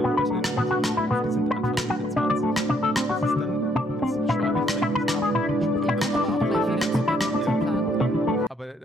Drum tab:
SD |---r--r------r--|---r--r---------|---r--r------r--|---r--r---------|